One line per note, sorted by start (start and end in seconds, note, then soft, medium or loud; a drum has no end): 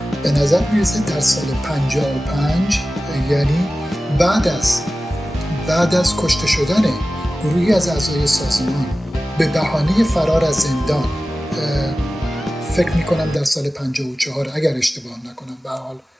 0.00 0.12 A#2 loud
0.00 0.12 A#2 medium
0.00 0.12 F3 loud
0.00 0.13 F3 loud
0.00 0.13 A#3 loud
0.10 0.34 C2 medium
0.10 0.36 C3 loud
0.10 0.36 C3 medium
0.10 0.35 G3 loud
0.10 0.36 G3 loud
0.10 0.36 C4 loud
0.10 0.37 C4 medium
0.10 0.31 G4 loud
0.10 0.31 C5 loud
0.10 0.32 E5 loud
0.10 snare loud
0.10 open hi-hat medium
0.33 0.59 G2 medium
0.33 0.59 G3 medium
0.33 0.60 G3 medium
0.33 0.59 D4 medium
0.33 0.54 G4 medium
0.33 0.60 G4 loud
0.33 0.54 C5 medium
0.33 0.55 E5 medium
0.33 kick medium
0.38 0.60 D4 loud
0.38 0.60 G4 loud
0.57 1.05 A#1 medium
0.57 1.07 A#2 medium
0.57 1.06 A#2 loud
0.57 1.07 F3 loud
0.57 1.07 F3 medium
0.57 0.78 F4 medium
0.57 0.78 A#4 medium
0.57 0.78 F5 medium
0.57 kick loud
0.57 open hi-hat medium
0.61 1.07 A#3 medium
0.61 1.07 A#3 loud
0.80 1.01 F4 medium
0.80 1.01 A#4 medium
0.80 1.02 F5 medium
0.80 kick medium
1.04 1.52 C2 medium
1.04 1.52 C3 medium
1.04 1.53 C3 medium
1.04 1.53 G3 medium
1.04 1.53 C4 medium
1.04 1.25 G4 loud
1.04 1.25 C5 loud
1.04 1.26 E5 loud
1.04 snare loud
1.04 open hi-hat medium
1.09 1.54 G3 medium
1.09 1.55 C4 loud
1.27 1.48 G4 medium
1.27 1.49 C5 medium
1.27 1.49 E5 medium
1.27 snare medium
1.43 snare medium
1.53 1.71 C2 medium
1.53 1.78 C3 medium
1.53 2.47 C3 medium
1.53 1.77 G3 medium
1.53 2.49 G3 medium
1.53 1.78 C4 medium
1.53 2.49 C4 medium
1.53 1.79 E4 medium
1.53 1.79 G4 medium
1.53 1.67 A5 medium
1.53 kick loud
1.53 open hi-hat medium
1.57 2.50 E4 medium
1.57 2.52 G4 medium
1.67 1.79 G5 medium
1.78 1.95 C2 medium
1.78 1.90 G3 medium
1.78 1.91 C4 medium
1.78 1.91 E4 medium
1.78 1.89 G4 medium
1.78 1.90 A5 medium
1.90 2.02 C4 soft
1.90 2.03 E4 soft
1.90 2.02 G4 soft
1.90 2.02 G5 medium
2.01 2.20 C2 medium
2.01 2.26 C3 medium
2.01 2.25 G3 medium
2.01 2.26 C4 medium
2.01 2.27 E4 medium
2.01 2.27 G4 medium
2.01 2.26 D5 medium
2.01 snare loud
2.01 open hi-hat medium
2.25 2.43 C2 medium
2.25 2.38 G3 medium
2.25 2.39 C4 medium
2.25 2.39 E4 medium
2.25 2.38 G4 medium
2.25 3.19 E5 medium
2.25 kick medium
2.39 2.64 C4 soft
2.39 2.63 E4 soft
2.39 2.61 G4 medium
2.49 2.66 C2 medium
2.49 3.43 C3 medium
2.49 3.43 G3 medium
2.49 3.44 C4 medium
2.49 3.44 E4 medium
2.49 3.45 G4 medium
2.49 kick loud
2.49 open hi-hat medium
2.62 2.74 C4 soft
2.62 2.75 E4 soft
2.62 2.74 G4 soft
2.72 2.90 C2 medium
2.72 2.95 C3 medium
2.72 2.97 G3 medium
2.72 2.97 C4 medium
2.72 2.95 E4 medium
2.72 2.95 G4 medium
2.72 kick medium
2.76 2.98 E4 medium
2.76 2.98 G4 medium
2.96 3.15 C2 medium
2.96 3.21 C3 medium
2.96 3.20 G3 medium
2.96 3.21 C4 medium
2.96 3.22 E4 medium
2.96 3.22 G4 medium
2.96 snare loud
2.96 open hi-hat medium
3.21 3.37 E2 medium
3.21 3.33 G3 medium
3.21 3.33 C4 medium
3.21 3.32 E4 medium
3.21 3.30 G4 medium
3.21 kick medium
3.31 3.45 C4 soft
3.31 3.45 E4 soft
3.31 3.44 G4 medium
3.44 3.61 D#2 loud
3.44 3.68 D#3 medium
3.44 4.38 D#3 medium
3.44 3.66 G3 medium
3.44 4.39 G3 medium
3.44 3.67 A#3 medium
3.44 4.39 A#3 medium
3.44 3.68 D#4 medium
3.44 4.40 D#4 medium
3.44 3.69 G4 medium
3.44 3.57 A5 loud
3.44 kick loud
3.44 open hi-hat medium
3.48 4.40 G4 loud
3.57 3.68 G5 medium
3.57 snare soft
3.68 3.85 D#2 medium
3.68 3.80 G3 medium
3.68 3.81 A#3 medium
3.68 3.79 D#4 medium
3.68 3.78 G4 medium
3.68 3.81 A5 medium
3.79 3.91 A#3 soft
3.79 3.92 D#4 soft
3.79 3.92 G4 medium
3.79 3.92 G5 medium
3.91 4.09 A#2 medium
3.91 4.16 D#3 medium
3.91 4.14 G3 medium
3.91 4.15 A#3 medium
3.91 4.16 D#4 medium
3.91 4.17 G4 medium
3.91 4.16 D5 medium
3.91 snare loud
3.91 open hi-hat medium
4.15 4.33 D#2 medium
4.15 4.28 G3 medium
4.15 4.28 A#3 medium
4.15 4.27 D#4 medium
4.15 4.25 G4 medium
4.15 5.09 G5 medium
4.15 kick medium
4.27 4.51 A#3 soft
4.27 4.50 D#4 soft
4.27 4.48 G4 medium
4.39 4.57 G2 medium
4.39 5.33 D#3 medium
4.39 5.33 G3 medium
4.39 5.34 A#3 medium
4.39 5.35 D#4 medium
4.39 5.35 G4 medium
4.39 kick loud
4.39 open hi-hat medium
4.53 4.61 A#3 soft
4.61 4.80 A#2 medium
4.61 4.85 G3 medium
4.61 4.85 A#3 medium
4.61 4.86 D#4 medium
4.61 4.87 G4 medium
4.61 kick medium
4.66 4.84 D#3 medium
4.85 5.03 A#2 medium
4.85 5.10 D#3 medium
4.85 5.08 G3 medium
4.85 5.09 A#3 medium
4.85 5.10 D#4 medium
4.85 5.11 G4 medium
4.85 snare loud
4.85 open hi-hat medium
5.09 5.28 G1 medium
5.09 5.22 G3 medium
5.09 5.23 A#3 medium
5.09 5.22 D#4 medium
5.09 5.20 G4 medium
5.09 kick medium
5.22 5.34 A#3 soft
5.22 5.34 D#4 medium
5.22 5.34 G4 medium
5.34 5.51 G#1 loud
5.34 6.52 G#2 medium
5.34 6.26 G#2 medium
5.34 6.28 D#3 medium
5.34 6.52 D#3 medium
5.34 5.56 G#3 medium
5.34 6.28 G#3 medium
5.34 5.57 C4 medium
5.34 6.30 C4 medium
5.34 5.59 D#4 medium
5.34 6.30 D#4 medium
5.34 5.59 G#4 loud
5.34 6.30 G#4 medium
5.34 kick loud
5.34 open hi-hat medium
5.57 5.75 G#1 medium
5.57 5.70 G#3 medium
5.57 5.70 C4 medium
5.57 5.70 D#4 medium
5.57 5.68 G#4 medium
5.57 5.69 G5 medium
5.69 5.82 C4 soft
5.69 5.82 D#4 soft
5.69 5.82 G#4 medium
5.69 5.81 G#5 medium
5.81 5.98 G#1 medium
5.81 6.04 G#3 medium
5.81 6.05 C4 medium
5.81 6.06 D#4 medium
5.81 6.07 G#4 medium
5.81 5.94 G5 medium
5.81 snare loud
5.81 open hi-hat medium
5.95 6.06 G#5 medium
6.05 6.22 G#1 medium
6.05 6.18 G#3 medium
6.05 6.18 C4 medium
6.05 6.19 D#4 medium
6.05 6.17 G#4 medium
6.05 7.45 C6 loud
6.05 kick medium
6.19 6.43 C4 soft
6.19 6.42 D#4 soft
6.19 6.40 G#4 medium
6.28 6.46 G#1 medium
6.28 6.98 G#2 medium
6.28 6.99 D#3 medium
6.28 6.99 G#3 medium
6.28 7.01 C4 medium
6.28 7.00 D#4 medium
6.28 kick loud
6.28 open hi-hat medium
6.32 7.01 G#4 medium
6.41 6.54 C4 soft
6.41 6.54 D#4 soft
6.41 6.53 G#4 medium
6.53 6.70 G#1 loud
6.53 6.75 G#2 medium
6.53 6.76 D#3 medium
6.53 6.76 G#3 medium
6.53 6.76 C4 medium
6.53 6.77 D#4 medium
6.53 6.78 G#4 medium
6.53 kick medium
6.76 6.93 G#1 medium
6.76 6.99 G#2 medium
6.76 7.00 D#3 medium
6.76 7.00 G#3 medium
6.76 7.00 C4 medium
6.76 7.01 D#4 medium
6.76 7.02 G#4 medium
6.76 snare loud
6.76 open hi-hat medium
7.00 7.17 F1 medium
7.00 7.94 F3 medium
7.00 7.12 F3 medium
7.00 7.99 C4 medium
7.00 7.13 C4 medium
7.00 7.95 F4 medium
7.00 7.13 F4 medium
7.00 7.12 A4 medium
7.00 7.95 A4 loud
7.00 kick medium
7.13 7.23 C4 medium
7.13 7.23 F4 medium
7.13 7.24 A4 medium
7.23 7.41 F1 loud
7.23 7.46 F3 medium
7.23 7.48 C4 medium
7.23 7.48 F4 medium
7.23 7.49 A4 medium
7.23 kick loud
7.23 open hi-hat medium
7.47 7.65 F1 medium
7.47 7.60 F3 medium
7.47 7.61 C4 medium
7.47 7.60 F4 medium
7.47 7.58 A4 medium
7.59 7.71 C4 medium
7.59 7.72 F4 medium
7.59 7.71 A4 medium
7.71 7.89 C2 medium
7.71 7.94 F3 medium
7.71 7.95 C4 medium
7.71 7.96 F4 loud
7.71 7.96 A4 medium
7.71 snare loud
7.71 open hi-hat medium
7.95 8.13 F1 medium
7.95 8.07 F3 medium
7.95 8.08 C4 medium
7.95 8.91 C4 medium
7.95 8.08 F4 medium
7.95 8.90 F4 medium
7.95 8.89 A4 medium
7.95 8.07 A4 medium
7.95 kick medium
8.00 8.91 F3 medium
8.08 8.33 C4 soft
8.08 8.32 F4 medium
8.08 8.30 A4 medium
8.20 8.37 A1 medium
8.20 8.42 F3 medium
8.20 8.42 C4 medium
8.20 8.42 F4 medium
8.20 8.41 A4 medium
8.20 kick loud
8.20 open hi-hat medium
8.31 8.44 C4 soft
8.31 8.44 F4 medium
8.31 8.43 A4 medium
8.42 8.60 C2 medium
8.42 8.66 F3 medium
8.42 8.68 C4 medium
8.42 8.68 F4 medium
8.42 8.89 A4 medium
8.42 kick medium
8.42 snare soft
8.47 8.68 A4 medium
8.66 8.83 C2 medium
8.66 8.90 F3 medium
8.66 8.91 C4 medium
8.66 8.92 F4 medium
8.66 8.92 A4 medium
8.66 snare loud
8.66 open hi-hat medium
8.91 9.08 A#1 medium
8.91 9.03 F3 medium
8.91 9.03 C4 medium
8.91 9.02 F4 medium
8.91 9.01 A4 medium
8.91 kick medium
9.02 9.14 C4 medium
9.02 9.15 F4 medium
9.02 9.14 A4 medium
9.13 9.32 C2 loud
9.13 9.38 C3 medium
9.13 10.08 C3 medium
9.13 9.37 G3 medium
9.13 10.11 G3 medium
9.13 9.39 C4 loud
9.13 9.39 E4 medium
9.13 9.33 G4 loud
9.13 9.39 G4 loud
9.13 9.33 C5 loud
9.13 9.34 E5 loud
9.13 kick loud
9.13 open hi-hat medium
9.17 10.09 C4 medium
9.17 10.09 E4 medium
9.17 10.13 G4 loud
9.27 snare soft
9.36 9.54 C2 medium
9.36 9.50 G3 medium
9.36 9.51 C4 medium
9.36 9.51 E4 medium
9.36 9.56 G4 medium
9.36 9.57 E5 medium
9.36 9.50 G5 medium
9.42 9.49 G4 medium
9.50 9.62 C4 soft
9.50 9.61 E4 soft
9.50 9.62 G4 soft
9.50 9.61 G5 medium
9.61 9.79 C2 medium
9.61 9.85 C3 medium
9.61 9.83 G3 medium
9.61 9.84 C4 medium
9.61 9.85 E4 medium
9.61 9.80 G4 medium
9.61 9.85 G4 medium
9.61 9.81 C5 medium
9.61 9.73 G5 medium
9.61 9.81 G5 medium
9.61 snare loud
9.61 open hi-hat medium
9.75 9.86 G5 medium
9.84 10.03 C2 medium
9.84 9.97 G3 medium
9.84 9.97 C4 medium
9.84 9.97 E4 medium
9.84 10.03 G4 medium
9.84 9.96 G4 medium
9.84 10.04 C5 medium
9.84 10.04 E5 medium
9.84 11.24 C6 loud
9.84 kick medium
9.97 10.22 C4 medium
9.97 10.21 E4 medium
9.97 10.19 G4 medium
10.08 10.26 C2 medium
10.08 11.03 C3 medium
10.08 11.03 G3 medium
10.08 10.27 G4 medium
10.08 10.28 C5 medium
10.08 10.28 E5 medium
10.08 kick loud
10.08 open hi-hat medium
10.12 11.04 C4 medium
10.12 11.04 E4 medium
10.12 11.05 G4 medium
10.20 10.32 C4 soft
10.20 10.33 E4 soft
10.20 10.32 G4 soft
10.30 10.50 C2 medium
10.30 10.56 G3 medium
10.30 10.56 C4 medium
10.30 10.50 G4 medium
10.30 10.51 C5 medium
10.30 10.51 G5 medium
10.30 kick medium
10.34 10.55 C3 medium
10.34 10.56 E4 medium
10.34 10.56 G4 medium
10.55 10.72 C2 medium
10.55 10.80 C3 medium
10.55 10.79 G3 medium
10.55 10.81 C4 medium
10.55 10.81 E4 loud
10.55 10.75 G4 loud
10.55 10.81 G4 medium
10.55 10.75 C5 loud
10.55 10.75 E5 loud
10.55 snare loud
10.55 open hi-hat medium
10.78 10.97 E2 medium
10.78 10.92 G3 medium
10.78 10.93 C4 medium
10.78 10.98 G4 medium
10.78 10.99 C5 medium
10.78 10.99 E5 loud
10.78 kick medium
10.83 10.92 E4 medium
10.83 10.91 G4 medium
10.92 11.04 C4 medium
10.92 11.05 E4 medium
10.92 11.04 G4 medium
11.01 11.21 D#2 loud
11.01 11.27 D#3 medium
11.01 11.96 D#3 medium
11.01 11.25 G3 medium
11.01 11.26 A#3 loud
11.01 11.21 G4 loud
11.01 11.22 A#4 loud
11.01 11.22 D#5 loud
11.01 kick loud
11.01 open hi-hat medium
11.05 11.97 G3 medium
11.05 11.98 A#3 loud
11.05 11.27 D#4 loud
11.05 11.98 D#4 medium
11.05 11.28 G4 medium
11.05 11.99 G4 medium
11.16 snare soft
11.26 11.44 D#2 medium
11.26 11.39 G3 medium
11.26 11.39 A#3 medium
11.26 11.38 D#4 medium
11.26 11.45 G4 medium
11.26 11.36 G4 medium
11.26 11.46 A#4 medium
11.26 11.46 C5 medium
11.37 11.51 A#3 medium
11.37 11.51 D#4 medium
11.37 11.50 G4 medium
11.48 11.68 A#2 medium
11.48 11.75 D#3 medium
11.48 11.69 G4 medium
11.48 11.69 A#4 medium
11.48 11.70 D#5 medium
11.48 snare loud
11.48 open hi-hat medium
11.52 11.73 G3 loud
11.52 11.74 A#3 medium
11.52 11.74 D#4 medium
11.52 11.76 G4 loud
11.73 11.92 D#2 medium
11.73 11.86 G3 medium
11.73 11.87 A#3 medium
11.73 11.86 D#4 medium
11.73 11.93 G4 medium
11.73 11.93 A#4 medium
11.73 11.94 D#5 medium
11.73 kick medium
11.77 11.85 G4 medium
11.86 12.11 A#3 medium
11.86 12.11 D#4 medium
11.86 12.09 G4 medium
11.97 12.15 G2 medium
11.97 12.91 D#3 medium
11.97 12.92 G3 medium
11.97 12.92 A#3 medium
11.97 12.92 D#4 medium
11.97 12.17 G4 medium
11.97 12.92 G4 loud
11.97 12.17 A#4 medium
11.97 12.17 D#5 medium
11.97 kick loud
11.97 open hi-hat medium
12.10 12.22 A#3 soft
12.10 12.23 D#4 soft
12.10 12.22 G4 soft
12.20 12.39 A#2 loud
12.20 12.45 G3 medium
12.20 12.45 A#3 medium
12.20 12.40 G4 medium
12.20 12.44 G4 medium
12.20 12.40 A#4 medium
12.20 12.41 D#5 loud
12.20 12.34 F5 medium
12.20 kick loud
12.24 12.43 D#3 medium
12.24 12.46 D#4 medium
12.24 12.46 G4 medium
12.35 12.80 G5 medium
12.43 12.62 A#2 medium
12.43 12.69 D#3 medium
12.43 12.67 G3 medium
12.43 12.68 A#3 medium
12.43 12.63 G4 loud
12.43 12.63 A#4 medium
12.43 12.64 D#5 loud
12.43 snare loud
12.43 open hi-hat medium
12.47 12.69 D#4 medium
12.47 12.70 G4 medium
12.67 12.93 G1 medium
12.67 12.81 G3 medium
12.67 12.81 A#3 medium
12.67 12.81 D#4 medium
12.67 12.87 G4 medium
12.67 12.88 A#4 medium
12.67 12.88 D#5 medium
12.67 kick medium
12.72 12.79 G4 medium
12.81 12.93 A#3 soft
12.81 12.92 D#4 soft
12.81 12.93 G4 medium
12.81 13.04 G#5 medium
12.90 13.10 G#1 loud
12.90 13.16 G#2 medium
12.90 13.36 G#2 medium
12.90 13.16 D#3 medium
12.90 13.36 D#3 loud
12.90 13.14 G#3 medium
12.90 13.36 G#3 medium
12.90 13.16 C4 medium
12.90 13.16 D#4 loud
12.90 13.11 G#4 loud
12.90 13.17 G#4 medium
12.90 13.11 C5 medium
12.90 13.12 D#5 loud
12.90 kick loud
12.90 open hi-hat medium
12.95 13.36 C4 medium
12.95 13.36 D#4 medium
12.95 13.36 G#4 loud
13.05 13.16 F5 medium
13.14 13.33 G#1 medium
13.14 13.28 G#3 medium
13.14 13.28 C4 medium
13.14 13.27 D#4 medium
13.14 13.34 G#4 medium
13.14 13.35 C5 medium
13.14 13.35 D#5 medium
13.14 13.36 G#5 medium
13.19 13.26 G#4 medium
13.27 13.36 G#3 soft
13.27 13.36 C4 medium
13.27 13.36 D#4 medium
13.27 13.36 G#4 medium